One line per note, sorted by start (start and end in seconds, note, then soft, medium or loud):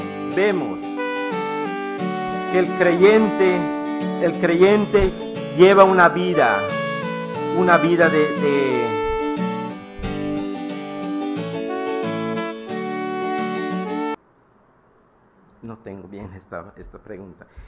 0.00 0.30 G2 medium
0.00 0.31 D3 medium
0.00 0.30 G3 medium
0.00 0.30 B3 medium
0.00 0.31 D4 medium
0.00 0.31 G4 medium
0.31 0.49 G3 medium
0.31 0.49 B3 medium
0.31 0.50 D4 medium
0.31 0.49 G4 medium
0.50 0.84 G3 soft
0.50 0.83 B3 soft
0.50 0.82 D4 soft
0.50 0.81 G4 medium
0.82 1.16 G3 soft
0.82 1.16 B3 soft
0.82 1.15 D4 soft
0.82 1.14 G4 soft
0.98 1.33 B4 medium
1.16 1.30 G3 soft
1.16 1.31 B3 soft
1.16 1.31 D4 soft
1.16 1.31 G4 soft
1.31 1.64 G2 medium
1.31 1.65 D3 medium
1.31 1.63 G3 medium
1.31 1.64 B3 medium
1.31 1.65 D4 medium
1.31 1.65 G4 medium
1.31 1.67 A4 medium
1.64 1.98 G3 soft
1.64 1.98 B3 medium
1.64 1.98 D4 medium
1.64 1.98 G4 medium
1.64 1.99 G4 medium
1.98 2.32 D3 medium
1.98 2.30 F#3 medium
1.98 2.30 A3 medium
1.98 2.31 D4 medium
1.98 2.61 F#4 medium
1.98 2.32 F#4 medium
2.31 2.50 F#3 medium
2.31 2.49 A3 medium
2.31 2.48 D4 medium
2.31 2.47 F#4 medium
2.48 2.63 A3 soft
2.48 2.63 D4 soft
2.48 2.64 F#4 medium
2.63 2.83 D3 medium
2.63 2.83 F#3 medium
2.63 2.83 A3 medium
2.63 2.82 D4 medium
2.63 2.81 F#4 medium
2.63 3.00 F#4 medium
2.82 2.98 A3 soft
2.82 2.98 D4 soft
2.82 2.98 F#4 soft
2.98 3.17 F#3 medium
2.98 3.17 A3 medium
2.98 3.16 D4 medium
2.98 3.17 D4 medium
2.98 3.16 F#4 medium
3.16 3.52 A3 soft
3.16 4.28 D4 medium
3.16 3.51 D4 soft
3.16 3.50 F#4 soft
3.51 3.85 A3 soft
3.51 3.85 D4 soft
3.51 3.84 F#4 soft
3.85 4.00 A3 soft
3.85 4.00 D4 soft
3.85 4.00 F#4 soft
4.00 4.33 D3 medium
4.00 4.32 F#3 medium
4.00 4.33 A3 medium
4.00 4.33 D4 medium
4.00 4.33 F#4 medium
4.33 4.66 F#3 medium
4.33 4.66 A3 medium
4.33 4.67 D4 medium
4.33 4.67 F#4 medium
4.66 5.00 C#3 medium
4.66 5.00 E3 medium
4.66 5.00 A3 medium
4.66 5.00 C#4 medium
4.66 5.01 A4 medium
5.01 5.19 E3 medium
5.01 5.19 A3 medium
5.01 5.20 C#4 medium
5.01 5.19 A4 medium
5.20 5.35 A3 soft
5.20 5.35 C#4 soft
5.20 5.34 A4 medium
5.35 5.67 C#3 medium
5.35 5.68 E3 medium
5.35 5.68 A3 medium
5.35 5.68 C#4 medium
5.35 5.68 A4 medium
5.69 5.86 E3 medium
5.69 5.86 A3 medium
5.69 5.86 C#4 medium
5.69 5.85 A4 medium
5.86 6.20 A3 soft
5.86 6.20 C#4 soft
5.86 6.18 A4 medium
6.19 6.54 A3 soft
6.19 6.53 C#4 soft
6.19 6.52 A4 soft
6.34 6.70 D5 medium
6.54 6.67 A3 soft
6.54 6.68 C#4 soft
6.54 6.68 A4 soft
6.68 7.01 C#3 medium
6.68 6.99 E3 medium
6.68 7.00 A3 medium
6.68 7.00 C#4 medium
6.68 7.01 A4 medium
6.68 7.04 C#5 medium
7.00 7.33 E3 medium
7.00 7.33 A3 medium
7.00 7.34 C#4 medium
7.00 7.33 A4 medium
7.00 7.27 B4 medium
7.27 7.37 B4 medium
7.33 7.67 B2 medium
7.33 7.65 F#3 medium
7.33 7.66 A3 medium
7.33 7.67 D4 medium
7.33 7.68 A4 medium
7.66 7.85 F#3 medium
7.66 7.86 A3 medium
7.66 7.86 D4 medium
7.66 7.84 A4 medium
7.72 7.86 D5 medium
7.85 8.00 A3 soft
7.85 8.00 D4 soft
7.85 8.01 A4 medium
8.00 8.19 B2 medium
8.00 8.19 F#3 medium
8.00 8.19 A3 medium
8.00 8.19 D4 medium
8.00 8.18 A4 medium
8.00 8.40 C#5 medium
8.19 8.34 A3 soft
8.19 8.35 D4 soft
8.19 8.34 A4 soft
8.35 8.53 F#3 medium
8.35 8.53 A3 medium
8.35 8.53 D4 medium
8.35 8.51 A4 medium
8.35 8.73 B4 medium
8.52 8.87 A3 soft
8.52 8.86 D4 soft
8.52 8.84 A4 soft
8.71 9.36 A4 medium
8.85 9.20 A3 soft
8.85 9.20 D4 soft
8.85 9.18 A4 soft
9.19 9.36 A3 soft
9.19 9.35 D4 medium
9.19 9.35 A4 soft
9.36 9.69 B2 medium
9.36 9.69 F#3 medium
9.36 9.69 A3 medium
9.36 9.69 D4 medium
9.36 9.69 A4 medium
9.36 9.68 A4 medium
9.69 10.02 G3 soft
9.69 10.02 B3 medium
9.69 10.03 D4 medium
9.69 10.03 G4 medium
10.03 10.36 G2 medium
10.03 10.36 D3 medium
10.03 10.34 G3 medium
10.03 10.35 B3 medium
10.03 10.35 D4 medium
10.03 10.36 G4 medium
10.35 10.53 G3 medium
10.35 10.54 B3 medium
10.35 10.54 D4 medium
10.35 10.53 G4 medium
10.54 10.68 G3 soft
10.54 10.68 B3 soft
10.54 10.69 D4 medium
10.54 10.69 G4 medium
10.69 11.02 G2 medium
10.69 11.02 D3 medium
10.69 11.00 G3 medium
10.69 11.02 B3 medium
10.69 11.02 D4 medium
10.69 11.03 G4 medium
11.02 11.20 G3 medium
11.02 11.21 B3 medium
11.02 11.20 D4 medium
11.02 11.20 G4 medium
11.21 11.36 G3 soft
11.21 11.36 B3 soft
11.21 11.36 D4 medium
11.21 11.36 G4 medium
11.35 11.54 A2 medium
11.35 11.54 E3 medium
11.35 11.54 A3 medium
11.35 11.54 C#4 medium
11.35 11.53 E4 medium
11.35 11.52 A4 medium
11.53 11.87 A3 soft
11.53 11.87 C#4 medium
11.53 11.86 E4 soft
11.53 11.85 A4 medium
11.69 12.05 F#4 medium
11.87 12.01 A3 soft
11.87 12.02 C#4 soft
11.87 12.02 E4 soft
11.87 12.02 A4 medium
12.03 12.36 A2 medium
12.03 12.36 E3 medium
12.03 12.35 A3 medium
12.03 12.35 C#4 medium
12.03 12.35 E4 medium
12.03 12.36 A4 medium
12.36 12.68 A3 medium
12.36 12.69 C#4 medium
12.36 12.51 E4 medium
12.36 12.69 E4 medium
12.36 12.70 A4 medium
12.68 13.21 D3 medium
12.68 13.21 F#3 medium
12.68 13.21 A3 medium
12.68 13.21 D4 medium
12.68 13.84 F#4 medium
12.68 13.21 F#4 medium
13.22 13.37 A3 soft
13.22 13.37 D4 medium
13.22 13.37 F#4 medium
13.38 13.55 D3 medium
13.38 13.56 F#3 medium
13.38 13.56 A3 medium
13.38 13.55 D4 medium
13.38 13.54 F#4 medium
13.55 13.69 A3 soft
13.55 13.71 D4 soft
13.55 13.70 F#4 medium
13.70 13.88 F#3 medium
13.70 13.89 A3 medium
13.70 13.88 D4 medium
13.70 13.87 F#4 medium
13.87 14.14 A3 soft
13.87 14.14 D4 soft
13.87 14.14 F#4 soft
13.87 14.14 A4 medium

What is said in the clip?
vemos que el creyente, el creyente lleva una vida, una vida de No tengo bien esta, esta pregunta.